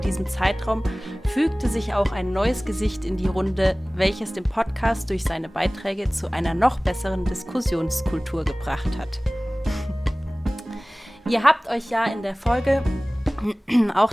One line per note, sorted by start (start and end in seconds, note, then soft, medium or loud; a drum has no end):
0.00 0.45 C5 loud
0.00 closed hi-hat medium
0.04 0.42 C2 medium
0.04 0.16 F#3 medium
0.04 0.16 A#3 medium
0.04 0.17 D#4 loud
0.04 0.17 F#4 loud
0.04 kick medium
0.26 cross-stick medium
0.45 0.81 A#1 medium
0.45 1.26 A#4 medium
0.45 kick loud
0.45 cross-stick loud
0.85 0.96 F#3 medium
0.85 0.97 A#3 medium
0.85 0.97 D#4 loud
0.85 0.97 F#4 medium
0.85 kick medium
0.85 closed hi-hat medium
1.05 1.15 F#3 soft
1.05 1.14 A#3 soft
1.05 1.14 D#4 soft
1.05 1.14 F#4 soft
1.25 2.08 G#4 loud
1.25 kick loud
1.47 1.64 C#2 medium
1.65 2.02 C2 medium
1.65 1.76 F#3 medium
1.65 1.77 A#3 medium
1.65 1.77 D#4 medium
1.65 1.77 F#4 medium
1.65 kick medium
1.65 closed hi-hat medium
2.05 2.81 A#1 medium
2.05 2.65 F#4 medium
2.05 kick loud
2.05 cross-stick loud
2.45 2.57 F#3 medium
2.45 2.57 A#3 medium
2.45 2.57 D#4 medium
2.45 2.58 F#4 loud
2.45 kick medium
2.45 open hi-hat medium
2.66 5.02 D#4 medium
2.85 3.22 G#1 medium
2.85 kick loud
2.85 hi-hat pedal medium
3.24 3.62 C#2 medium
3.24 3.37 G#3 medium
3.24 3.37 C4 medium
3.24 3.37 D#4 medium
3.24 3.37 G#4 loud
3.24 kick medium
3.24 closed hi-hat medium
3.46 cross-stick medium
3.65 4.02 D#2 loud
3.65 kick loud
3.65 cross-stick loud
4.04 4.17 G#3 medium
4.04 4.17 C4 medium
4.04 4.17 D#4 loud
4.04 4.17 G#4 loud
4.04 kick medium
4.04 closed hi-hat medium
4.25 4.35 G#3 soft
4.25 4.35 C4 soft
4.25 4.35 D#4 medium
4.25 4.34 G#4 medium
4.45 kick loud
4.67 4.84 C2 medium
4.85 5.22 A#1 medium
4.85 4.97 G#3 medium
4.85 4.97 C4 medium
4.85 4.97 D#4 medium
4.85 4.97 G#4 medium
4.85 kick medium
4.85 open hi-hat medium
5.25 kick loud
5.25 cross-stick loud
5.25 hi-hat pedal medium
5.65 5.77 G#3 medium
5.65 5.77 C4 medium
5.65 5.78 D#4 medium
5.65 5.78 G#4 medium
5.65 kick medium
5.65 open hi-hat medium
6.05 6.42 D#2 loud
6.05 kick loud
6.05 hi-hat pedal medium
6.44 6.82 C2 medium
6.44 6.57 F#3 medium
6.44 6.57 A#3 medium
6.44 6.58 D#4 medium
6.44 6.58 F#4 medium
6.44 kick medium
6.44 closed hi-hat medium
6.86 7.22 A#1 medium
6.86 7.67 A#4 medium
6.86 kick loud
6.86 cross-stick loud
7.26 7.37 F#3 medium
7.26 7.38 A#3 medium
7.26 7.38 D#4 medium
7.26 7.38 F#4 loud
7.26 kick medium
7.26 closed hi-hat medium
7.46 7.56 F#3 soft
7.46 7.56 A#3 soft
7.46 7.55 D#4 medium
7.46 7.55 F#4 medium
7.66 8.46 C5 medium
7.66 kick loud
7.87 8.05 C#2 medium
8.06 8.43 C2 medium
8.06 8.18 F#3 medium
8.06 8.18 A#3 medium
8.06 8.18 D#4 medium
8.06 8.18 F#4 loud
8.06 kick medium
8.06 open hi-hat medium
8.46 9.22 A#1 medium
8.46 9.26 A#4 medium
8.46 kick medium
8.46 cross-stick loud
8.46 hi-hat pedal medium
8.85 8.97 F#3 medium
8.85 8.98 A#3 medium
8.85 8.98 D#4 loud
8.85 8.98 F#4 medium
8.85 kick medium
8.85 open hi-hat medium
9.26 9.63 G#1 medium
9.26 9.63 C5 medium
9.26 kick loud
9.26 hi-hat pedal medium
9.65 10.03 C#2 medium
9.65 9.78 G#3 medium
9.65 9.78 C4 medium
9.65 9.78 D#4 medium
9.65 9.78 G#4 medium
9.65 10.43 D#5 medium
9.65 kick medium
9.65 closed hi-hat medium
10.06 10.43 D#2 medium
10.06 kick loud
10.06 cross-stick loud
10.46 10.58 G#3 medium
10.46 10.58 C4 medium
10.46 10.58 D#4 medium
10.46 10.58 G#4 medium
10.46 kick medium
10.46 open hi-hat medium
10.66 10.76 G#3 soft
10.66 10.75 C4 soft
10.66 10.75 D#4 soft
10.66 10.75 G#4 medium
11.26 11.38 G#3 medium
11.26 11.38 C4 medium
11.26 11.38 D#4 medium
11.26 11.38 G#4 medium
12.06 12.18 G#3 medium
12.06 12.18 C4 medium
12.06 12.18 D#4 medium
12.06 12.18 G#4 medium
12.46 12.83 D#2 loud
12.46 13.22 C#5 loud
12.46 kick loud
12.46 crash loud
12.66 12.76 D#2 medium
12.66 12.76 A#2 medium
12.85 13.23 C2 medium
12.85 12.97 F#3 medium
12.85 12.96 F#3 medium
12.85 12.98 A#3 medium
12.85 12.96 A#3 medium
12.85 12.98 D#4 loud
12.85 12.96 D#4 medium
12.85 12.98 F#4 medium
12.85 kick loud
12.85 open hi-hat medium
13.06 13.16 D#2 medium
13.06 13.16 A#2 medium
13.26 13.45 A#1 medium
13.26 kick loud
13.26 snare loud
13.26 hi-hat pedal medium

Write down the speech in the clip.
diesem Zeitraum fügte sich auch ein neues Gesicht in die Runde, welches den Podcast durch seine Beiträge zu einer noch besseren Diskussionskultur gebracht hat. Ihr habt euch ja in der Folge auch